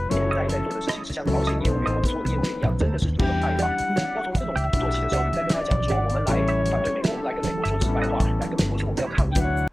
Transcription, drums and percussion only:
0.11 closed hi-hat medium
0.11 muted conga soft
0.11 low conga medium
0.49 closed hi-hat medium
0.49 muted conga soft
0.49 high conga soft
0.71 closed hi-hat soft
0.87 cross-stick loud
0.87 closed hi-hat medium
0.87 muted conga soft
1.10 closed hi-hat soft
1.26 cross-stick soft
1.26 open hi-hat soft
1.26 muted conga soft
1.26 high conga medium
1.49 closed hi-hat soft
1.65 kick medium
1.65 closed hi-hat medium
1.65 muted conga soft
1.65 low conga medium
1.87 closed hi-hat soft
2.04 kick medium
2.04 closed hi-hat medium
2.25 closed hi-hat soft
2.25 high conga medium
2.42 snare medium
2.42 muted conga soft
2.63 high tom medium
2.63 high conga medium
2.81 mid tom medium
2.81 muted conga soft
2.81 low conga medium
3.02 floor tom medium
3.19 kick loud
3.19 crash medium
3.19 low conga medium
3.42 closed hi-hat soft
3.57 closed hi-hat medium
3.57 muted conga soft
3.57 high conga soft
3.78 closed hi-hat soft
3.96 snare medium
3.96 closed hi-hat medium
3.96 muted conga soft
4.34 kick medium
4.34 closed hi-hat medium
4.34 muted conga soft
4.34 high conga medium
4.57 closed hi-hat soft
4.73 kick medium
4.73 closed hi-hat medium
4.73 muted conga soft
4.73 low conga medium
4.95 closed hi-hat soft
5.12 closed hi-hat medium
5.12 muted conga soft
5.33 closed hi-hat soft
5.33 high conga medium
5.49 snare loud
5.49 closed hi-hat medium
5.49 muted conga soft
5.70 kick loud
5.70 closed hi-hat soft
5.70 high conga medium
5.88 closed hi-hat medium
5.88 muted conga soft
5.88 low conga medium
6.10 closed hi-hat soft
6.27 closed hi-hat medium
6.27 muted conga soft
6.27 low conga medium
6.48 closed hi-hat soft
6.66 closed hi-hat medium
6.66 muted conga soft
6.66 high conga soft
6.85 closed hi-hat soft
7.04 snare medium
7.04 closed hi-hat medium
7.04 muted conga soft
7.43 snare soft
7.43 closed hi-hat medium
7.43 muted conga soft
7.43 high conga medium
7.65 closed hi-hat soft
7.81 kick medium
7.81 closed hi-hat loud
7.81 muted conga soft
7.81 low conga medium
8.04 closed hi-hat soft
8.20 kick medium
8.20 closed hi-hat medium
8.42 closed hi-hat soft
8.42 high conga medium
8.58 snare loud
8.58 closed hi-hat medium
8.81 high conga medium
8.97 closed hi-hat medium
8.97 muted conga soft
8.97 low conga medium
9.18 kick medium
9.18 closed hi-hat soft
9.35 kick loud
9.35 closed hi-hat medium
9.35 muted conga soft
9.35 low conga medium
9.35 shaker medium
9.57 shaker soft

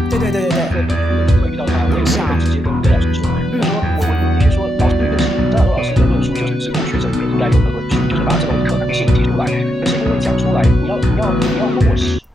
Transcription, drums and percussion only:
0.12 closed hi-hat medium
0.51 snare loud
0.51 closed hi-hat medium
0.90 closed hi-hat medium
1.28 kick loud
1.28 closed hi-hat medium
1.68 snare medium
1.68 closed hi-hat medium
2.07 snare loud
2.07 closed hi-hat medium
2.46 closed hi-hat medium
2.84 kick loud
2.84 closed hi-hat medium
3.24 closed hi-hat medium
3.62 snare loud
3.62 closed hi-hat medium
4.02 closed hi-hat medium
4.40 kick loud
4.40 closed hi-hat medium
4.79 kick medium
4.79 closed hi-hat medium
5.19 snare loud
5.19 closed hi-hat medium
5.57 kick loud
5.57 closed hi-hat medium
5.96 kick loud
5.96 closed hi-hat medium
6.35 closed hi-hat medium
6.75 snare loud
6.75 closed hi-hat medium
7.13 closed hi-hat medium
7.52 kick loud
7.52 closed hi-hat medium
7.91 snare medium
7.91 closed hi-hat medium
8.30 snare loud
8.30 closed hi-hat medium
8.69 closed hi-hat medium
9.08 kick loud
9.08 closed hi-hat medium
9.47 closed hi-hat medium
9.86 snare loud
9.86 closed hi-hat medium
10.25 closed hi-hat medium
10.64 kick loud
10.64 closed hi-hat medium
11.03 kick medium
11.03 closed hi-hat medium
11.22 closed hi-hat soft
11.42 snare loud
11.42 closed hi-hat medium
11.80 kick loud
11.80 closed hi-hat medium

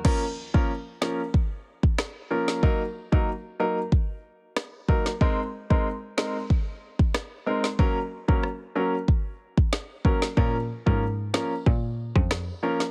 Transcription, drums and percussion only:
0.05 kick loud
0.05 crash medium
0.54 kick medium
1.02 snare loud
1.34 kick loud
1.83 kick loud
1.98 cross-stick loud
1.98 snare loud
2.48 snare medium
2.63 kick loud
3.12 kick medium
3.92 kick loud
4.57 cross-stick loud
4.57 snare loud
4.88 kick medium
5.06 snare medium
5.21 kick loud
5.70 kick medium
6.18 snare loud
6.50 kick loud
6.99 kick medium
7.14 cross-stick loud
7.14 snare loud
7.64 snare medium
7.79 kick loud
8.28 kick medium
8.43 cross-stick medium
9.08 kick loud
9.57 kick loud
9.73 snare loud
10.05 kick medium
10.22 snare medium
10.37 kick loud
10.87 kick medium
11.34 snare loud
11.66 kick loud
12.16 kick loud
12.31 cross-stick loud
12.31 snare loud
12.80 snare medium

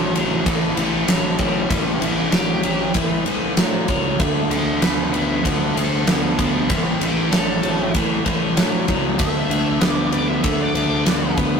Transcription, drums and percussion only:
0.16 ride medium
0.46 kick loud
0.46 ride medium
0.77 ride medium
1.08 snare loud
1.08 ride loud
1.39 kick medium
1.39 ride medium
1.71 kick loud
1.71 ride medium
2.02 ride medium
2.32 snare medium
2.32 ride medium
2.63 ride medium
2.94 kick medium
2.94 ride medium
3.26 ride medium
3.57 snare loud
3.57 ride medium
3.88 kick medium
3.88 ride medium
4.20 kick loud
4.20 ride medium
4.51 ride medium
4.82 snare medium
4.82 ride medium
5.14 ride medium
5.45 kick medium
5.45 ride medium
5.77 ride medium
6.07 snare loud
6.07 ride loud
6.39 kick medium
6.39 ride medium
6.70 kick loud
6.70 ride loud
7.01 ride medium
7.32 snare loud
7.32 ride medium
7.63 ride medium
7.94 kick loud
7.94 ride medium
8.26 kick medium
8.26 ride medium
8.57 snare loud
8.57 ride medium
8.88 kick medium
8.88 ride medium
9.19 kick loud
9.19 ride medium
9.51 ride medium
9.81 snare loud
9.81 ride medium
10.12 ride medium
10.44 kick loud
10.44 ride medium
10.75 ride medium
11.06 snare loud
11.06 ride medium
11.37 kick medium
11.37 ride medium

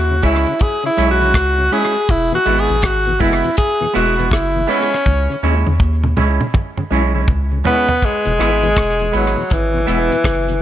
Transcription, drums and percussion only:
0.22 kick medium
0.22 closed hi-hat medium
0.47 closed hi-hat soft
0.59 kick loud
0.59 closed hi-hat medium
0.98 closed hi-hat medium
1.22 closed hi-hat medium
1.34 kick loud
1.34 cross-stick loud
1.34 closed hi-hat medium
1.73 open hi-hat medium
1.95 closed hi-hat medium
2.09 kick loud
2.09 closed hi-hat medium
2.46 closed hi-hat medium
2.69 closed hi-hat medium
2.82 kick loud
2.82 cross-stick loud
2.82 closed hi-hat loud
3.20 kick medium
3.20 closed hi-hat medium
3.44 closed hi-hat soft
3.57 kick loud
3.57 closed hi-hat medium
3.95 closed hi-hat medium
4.19 closed hi-hat soft
4.31 kick loud
4.31 cross-stick loud
4.31 closed hi-hat medium
4.70 open hi-hat medium
4.93 cross-stick medium
4.93 closed hi-hat soft
5.06 kick loud
5.06 high tom medium
5.67 high tom medium
5.80 kick loud
6.04 mid tom medium
6.17 mid tom medium
6.41 mid tom medium
6.54 kick loud
6.54 mid tom medium
6.77 mid tom medium
7.28 kick loud
7.28 floor tom loud
7.65 floor tom loud
7.89 floor tom medium
8.02 kick medium
8.02 closed hi-hat medium
8.25 closed hi-hat medium
8.40 cross-stick medium
8.40 closed hi-hat medium
8.63 closed hi-hat soft
8.76 kick loud
8.76 cross-stick loud
8.76 closed hi-hat loud
9.00 closed hi-hat medium
9.13 closed hi-hat medium
9.50 kick loud
9.50 closed hi-hat medium
9.88 closed hi-hat medium
10.12 closed hi-hat medium
10.24 kick loud
10.24 cross-stick loud
10.24 closed hi-hat medium
10.48 closed hi-hat soft

